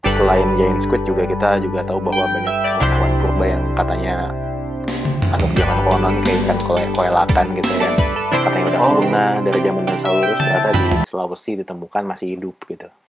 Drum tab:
HH |----------------|----------------|x-x-x-x-x-x-x-x-|----------------|
SD |----------------|------------o---|----o-------o---|----------------|
T1 |----------------|-------------o--|----------------|------------o---|
T2 |----------------|--------------o-|----------------|--------------o-|
FT |----------------|---------------o|----------------|---------------o|
BD |----------------|----------------|o---------o---o-|----------------|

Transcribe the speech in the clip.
selain giant squid juga kita juga tahu bahwa banyak hewan-hewan purba yang katanya makhluk zaman konon kayak ikan koe koelakan gitu yang katanya udah Oh. punah dari zaman dinosaurus ternyata di Sulawesi ditemukan masih hidup gitu.